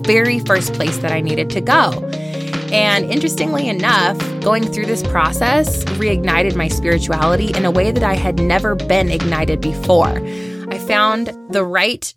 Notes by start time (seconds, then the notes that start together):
Already playing: A#2 C#3 C#4
0.04 A#2 A3 A4, closed hi-hat
0.25 C#3, closed hi-hat
0.46 A#2, closed hi-hat
0.56 snare, clap
0.66 A#2 A#3 A#4, closed hi-hat, open hi-hat
0.74 closed hi-hat
0.81 closed hi-hat
0.87 A#2 C4 C5, snare, clap, closed hi-hat
1.08 C#3 A3 A4, closed hi-hat
1.29 A#3 A#4, closed hi-hat
1.50 C#3, closed hi-hat
1.71 D#3 C4 C5, closed hi-hat
1.92 F#3, closed hi-hat
2.02 C#4 C#5
2.12 D#3 D#4 D#5, closed hi-hat
2.33 D#3 C#4 C#5, closed hi-hat
2.40 closed hi-hat
2.47 closed hi-hat
2.54 D#3, snare, clap, closed hi-hat
2.61 closed hi-hat
2.68 closed hi-hat
2.75 F#3 C4 C5
2.96 A#3 D#4 A#4, closed hi-hat
3.17 F#3, closed hi-hat
3.38 D#3 A3 A4, closed hi-hat
3.58 F#3, closed hi-hat
3.79 D#3, closed hi-hat
3.89 snare, clap
4.00 D#3 A#3 A#4, closed hi-hat
4.21 D#3 C4 C5, snare, clap, closed hi-hat
4.42 F#3 A#3 A#4, closed hi-hat
4.63 D#4, closed hi-hat
4.83 F#3 F#4, open hi-hat
5.04 A#1 C#3 C4 C5, kick, closed hi-hat
5.25 F3, closed hi-hat
5.36 C#4 C#5
5.46 A#2 C#3 D#4 D#5, closed hi-hat
5.57 A#1
5.67 F2 C#3 C#4 C#5, kick, closed hi-hat
5.74 closed hi-hat
5.81 closed hi-hat
5.87 C#3, snare, clap, closed hi-hat
5.95 closed hi-hat
6.02 closed hi-hat
6.08 A#1 F3 C4 C5, kick
6.29 A#3 C#4 A#4, closed hi-hat
6.50 A#1 F3, closed hi-hat
6.71 A#1 C#3 A3 A4, kick, closed hi-hat
6.92 A#1 F3, kick, closed hi-hat
7.13 C#3, closed hi-hat
7.22 snare, clap
7.33 A#1 C#3 A#3 A#4, kick, closed hi-hat, open hi-hat
7.41 closed hi-hat
7.47 closed hi-hat
7.54 C#3 C4 C5, snare, clap, closed hi-hat
7.75 A#2 F3 A3 A4, kick, closed hi-hat
7.96 A#1 A#3 C#4 A#4, kick, closed hi-hat
8.17 A#1 F3, kick, closed hi-hat
8.38 F#1 C#3 C4 C5, kick, closed hi-hat
8.58 F#3, closed hi-hat
8.69 C#4 C#5
8.79 A#1 C#3 D#4 D#5, closed hi-hat
8.90 F#1
9.00 F#1 C#3 C#4 C#5, kick, closed hi-hat
9.07 closed hi-hat
9.14 closed hi-hat
9.20 F#2 C#3, snare, clap, closed hi-hat
9.28 F#1, closed hi-hat
9.35 closed hi-hat
9.42 F#1 F#3 C4 C5, kick
9.63 A#3 C#4 A#4, closed hi-hat
9.83 F#2 F#3, closed hi-hat
10.04 A3 A4, kick, snare
10.67 A#3 A#4
10.88 C4 C5
11.09 A#3 A#4
11.50 F#3 F#4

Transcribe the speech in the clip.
very first place that I needed to go. And interestingly enough, going through this process reignited my spirituality in a way that I had never been ignited before. I found the right